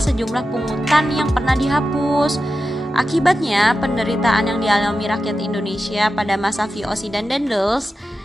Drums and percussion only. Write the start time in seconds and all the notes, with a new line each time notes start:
0.00 closed hi-hat
0.07 kick, closed hi-hat
0.28 closed hi-hat
0.68 closed hi-hat
0.88 clap, closed hi-hat
1.19 cross-stick
1.29 kick, closed hi-hat
1.49 kick, closed hi-hat
1.56 closed hi-hat
1.62 closed hi-hat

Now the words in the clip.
sejumlah pungutan yang pernah dihapus. Akibatnya, penderitaan yang dialami rakyat Indonesia pada masa VOC dan Dendels